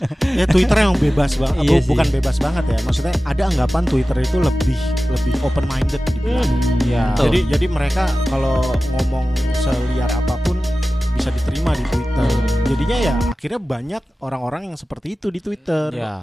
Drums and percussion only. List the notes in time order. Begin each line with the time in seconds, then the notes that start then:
0.21 kick, closed hi-hat
0.58 closed hi-hat
0.76 closed hi-hat
0.94 snare, closed hi-hat
1.31 closed hi-hat
1.46 kick, closed hi-hat
1.68 kick, closed hi-hat
2.04 closed hi-hat
2.23 closed hi-hat
2.41 snare, closed hi-hat
2.70 kick
2.78 closed hi-hat
2.89 kick
2.96 closed hi-hat
3.13 kick, closed hi-hat
3.51 closed hi-hat
3.69 closed hi-hat
3.87 snare, closed hi-hat
4.24 closed hi-hat
4.43 kick, closed hi-hat
4.60 kick, closed hi-hat
4.97 closed hi-hat
5.16 closed hi-hat
5.34 snare, closed hi-hat
5.63 kick
5.70 closed hi-hat
5.81 kick
5.89 closed hi-hat
6.07 kick, closed hi-hat
6.43 closed hi-hat
6.62 closed hi-hat
6.80 snare, closed hi-hat
7.16 closed hi-hat
7.35 kick, closed hi-hat
7.53 kick, closed hi-hat
7.90 closed hi-hat
8.07 closed hi-hat
8.26 snare, closed hi-hat
8.56 kick
8.63 closed hi-hat
8.74 kick
8.81 closed hi-hat
8.99 kick, closed hi-hat
9.36 closed hi-hat
9.54 closed hi-hat
9.72 snare, closed hi-hat
10.09 closed hi-hat
10.28 kick, closed hi-hat
10.45 kick, closed hi-hat
10.64 closed hi-hat
10.83 closed hi-hat
11.01 closed hi-hat
11.19 snare, closed hi-hat
11.38 closed hi-hat
11.48 kick
11.55 closed hi-hat
11.67 kick, cross-stick
11.74 cross-stick, closed hi-hat
11.85 cross-stick
11.92 kick, closed hi-hat
12.23 cross-stick
12.30 closed hi-hat
12.48 closed hi-hat
12.66 snare, closed hi-hat
12.95 cross-stick
12.99 cross-stick
13.02 cross-stick, closed hi-hat
13.08 cross-stick
13.21 kick, closed hi-hat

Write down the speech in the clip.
ya Twitter yang bebas banget Iya sih. bukan bebas banget ya. Maksudnya ada anggapan Twitter itu lebih lebih open minded dibilang. Hmm, Ya. Jadi jadi mereka kalau ngomong seliar apa pun bisa diterima di Twitter Hmm. jadinya ya akhirnya banyak orang-orang yang seperti itu di Twitter Ya.